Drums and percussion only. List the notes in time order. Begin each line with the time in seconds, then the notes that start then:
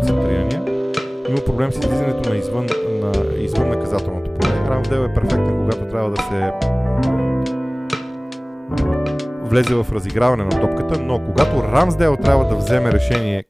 0.07 closed hi-hat
0.51 closed hi-hat
0.94 cross-stick, closed hi-hat
1.37 closed hi-hat
1.82 closed hi-hat
2.24 closed hi-hat
2.68 cross-stick, closed hi-hat
3.14 closed hi-hat
3.55 closed hi-hat
3.99 closed hi-hat
4.42 cross-stick, closed hi-hat
4.85 closed hi-hat
5.30 closed hi-hat
5.72 closed hi-hat
6.16 cross-stick, closed hi-hat
6.62 closed hi-hat
7.03 closed hi-hat
7.46 closed hi-hat
7.90 cross-stick, closed hi-hat
8.32 closed hi-hat
8.78 closed hi-hat
9.06 cross-stick
9.20 closed hi-hat
9.64 cross-stick, closed hi-hat
10.10 closed hi-hat
10.51 closed hi-hat
10.94 closed hi-hat
11.38 cross-stick, closed hi-hat
11.80 closed hi-hat
12.25 kick, closed hi-hat
12.67 closed hi-hat
12.92 kick
13.12 cross-stick, closed hi-hat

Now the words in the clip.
центрирания, има проблем с излизането на извън, на извън наказателното поле. Рамсдел е перфектен, когато трябва да се м- влезе в разиграване на топката, но когато Рамсдел трябва да вземе решение